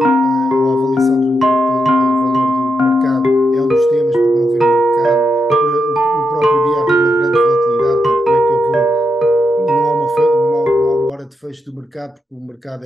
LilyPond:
\new Staff \with { instrumentName = "Celesta" } { \time 4/4 \key bes \major \tempo 4 = 65 << { bes''4 r8 c'''8 c'''4. r8 | r4 bes''4 d'''4 c'''8 f'''8 | d'''8. c'''16 bes''2 r4 | } \\ { c'8 g'8 c'8 ees''8 c'8 c'''8 c'8 g'8 | bes'8 f'8 bes'8 d''8 a'8 a''8 a'8 f'8 | bes'8 g'8 bes'8 d''8 bes'8 bes''8 bes'8 g'8 | } >> }